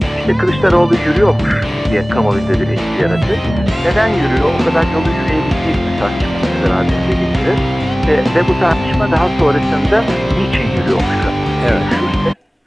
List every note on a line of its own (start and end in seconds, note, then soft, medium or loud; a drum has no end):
0.01 0.16 D1 medium
0.01 0.23 D2 medium
0.01 0.24 A2 medium
0.01 0.24 D3 loud
0.01 0.27 D5 loud
0.01 kick loud
0.01 open hi-hat medium
0.24 0.39 D1 medium
0.24 0.46 D2 medium
0.24 0.46 A2 medium
0.29 0.73 C5 loud
0.47 0.77 G1 medium
0.47 0.69 D2 medium
0.47 0.69 A2 medium
0.47 open hi-hat medium
0.70 0.92 D2 medium
0.70 0.92 A2 medium
0.70 0.96 D5 loud
0.70 kick medium
0.93 1.08 D1 medium
0.93 1.16 D2 medium
0.93 1.16 A2 loud
0.93 1.17 D3 loud
0.93 snare loud
0.93 open hi-hat soft
0.98 3.21 D5 loud
1.16 1.30 D1 medium
1.16 1.38 D2 medium
1.16 1.38 A2 medium
1.16 kick medium
1.39 1.53 C2 medium
1.39 1.61 D2 medium
1.39 1.61 A2 medium
1.39 kick medium
1.39 open hi-hat medium
1.51 kick medium
1.62 1.77 C2 medium
1.62 1.84 D2 medium
1.62 1.85 A2 medium
1.62 1.86 D3 loud
1.62 kick medium
1.85 2.00 D1 medium
1.85 2.06 D2 medium
1.85 2.07 A2 medium
1.85 kick loud
1.85 open hi-hat medium
2.09 2.24 D1 medium
2.09 2.30 D2 medium
2.09 2.30 A2 medium
2.31 2.46 D1 medium
2.31 2.53 D2 medium
2.31 2.53 A2 medium
2.31 open hi-hat medium
2.54 2.68 D1 medium
2.54 2.76 D2 medium
2.54 2.76 A2 medium
2.54 kick medium
2.76 2.92 A1 medium
2.76 2.98 A2 medium
2.76 2.99 E3 medium
2.76 3.00 A3 loud
2.76 snare medium
3.00 3.15 D2 medium
3.00 3.21 A2 medium
3.00 3.21 E3 medium
3.00 3.23 E5 medium
3.00 high tom medium
3.22 3.37 C2 medium
3.22 3.45 C3 medium
3.22 3.45 G3 medium
3.22 3.45 C4 loud
3.22 3.67 D#5 medium
3.22 kick medium
3.22 mid tom medium
3.34 mid tom medium
3.45 3.61 A#2 medium
3.45 3.67 C3 medium
3.45 3.67 G3 medium
3.45 floor tom medium
3.57 floor tom medium
3.67 3.88 F1 loud
3.67 4.59 F2 medium
3.67 4.60 C3 loud
3.67 4.14 F5 loud
3.67 kick loud
3.67 crash loud
3.67 china medium
3.71 4.62 F3 loud
3.91 4.11 F1 medium
3.91 kick medium
4.14 4.35 C2 medium
4.14 4.57 G5 loud
4.14 china medium
4.37 4.57 F1 medium
4.37 5.50 C3 medium
4.37 5.50 F3 medium
4.37 kick medium
4.41 5.48 F2 medium
4.59 4.80 D#2 medium
4.59 5.50 F2 medium
4.59 5.51 C3 medium
4.59 5.52 F3 medium
4.59 5.04 A5 loud
4.59 snare loud
4.59 china medium
4.82 5.03 F1 medium
4.82 kick medium
5.05 5.25 C2 medium
5.05 5.53 A5 loud
5.05 kick medium
5.05 china medium
5.28 5.48 C2 medium
5.28 kick medium
5.51 5.71 F1 loud
5.51 6.41 F2 loud
5.51 6.43 C3 loud
5.51 6.43 F3 loud
5.51 5.73 F5 loud
5.51 kick loud
5.51 china medium
5.74 5.94 F1 medium
5.74 6.17 F5 loud
5.74 kick medium
5.98 6.18 C2 medium
5.98 china medium
6.19 6.40 F1 medium
6.19 7.33 C3 medium
6.19 7.33 F3 loud
6.19 6.45 D5 medium
6.19 kick medium
6.23 7.34 F2 medium
6.42 6.64 D#2 medium
6.42 7.33 F2 medium
6.42 7.34 C3 medium
6.42 7.34 F3 medium
6.42 6.69 C5 loud
6.42 snare loud
6.42 china medium
6.66 6.86 F1 loud
6.66 6.88 F5 loud
6.66 kick medium
6.88 7.08 C2 medium
6.88 7.35 D#5 medium
6.88 kick medium
6.88 china medium
7.12 7.32 D1 medium
7.12 kick medium
7.34 7.54 C2 loud
7.34 8.25 C3 medium
7.34 8.27 G3 medium
7.34 8.28 C4 loud
7.34 7.82 F5 loud
7.34 kick loud
7.34 china medium
7.57 7.77 C2 medium
7.57 kick medium
7.80 8.00 G1 medium
7.80 8.26 G5 loud
7.80 china medium
8.03 8.23 C2 medium
8.03 9.18 G3 medium
8.03 9.16 C4 loud
8.03 kick medium
8.07 9.16 C3 medium
8.25 8.45 A#1 medium
8.25 9.16 C3 medium
8.25 9.17 G3 medium
8.25 9.17 C4 medium
8.25 8.72 A5 loud
8.25 snare loud
8.25 china medium
8.48 8.68 C2 medium
8.48 kick medium
8.71 8.91 G1 loud
8.71 9.18 A5 loud
8.71 kick medium
8.71 china medium
8.93 9.14 G1 medium
8.93 kick medium
9.16 9.36 C2 medium
9.16 10.06 C3 medium
9.16 10.09 G3 loud
9.16 10.08 C4 loud
9.16 9.40 G5 loud
9.16 kick loud
9.16 china medium
9.39 9.59 C2 medium
9.39 9.88 G5 loud
9.39 kick medium
9.61 9.82 G1 medium
9.61 china medium
9.85 10.05 C2 medium
9.85 11.01 G3 medium
9.85 10.98 C4 medium
9.85 10.10 D#5 medium
9.85 kick medium
9.89 10.99 C3 medium
10.07 10.28 A#1 medium
10.07 10.98 C3 medium
10.07 11.00 G3 medium
10.07 10.99 C4 medium
10.07 10.74 C5 medium
10.07 snare loud
10.07 china medium
10.31 10.51 C2 medium
10.31 kick medium
10.53 10.73 G1 medium
10.53 kick medium
10.53 high tom medium
10.65 mid tom medium
10.76 10.96 F1 loud
10.76 mid tom loud
10.89 snare loud
10.98 11.19 G1 medium
10.98 11.90 G2 loud
10.98 11.90 D3 medium
10.98 11.42 G5 loud
10.98 kick loud
10.98 china medium
10.98 crash loud
11.02 11.92 G3 loud
11.22 11.42 G1 medium
11.22 kick medium
11.44 11.65 D2 medium
11.44 11.91 G5 loud
11.44 china medium
11.68 11.88 G1 medium
11.68 12.34 G2 medium
11.68 12.34 D3 medium
11.68 12.34 G3 medium
11.68 kick medium
11.88 12.11 F2 medium
11.88 12.34 G2 medium
11.88 12.34 D3 medium
11.88 12.34 C6 loud
11.88 snare loud
11.88 china medium
11.92 12.34 G3 medium
12.14 12.33 G1 medium
12.14 kick loud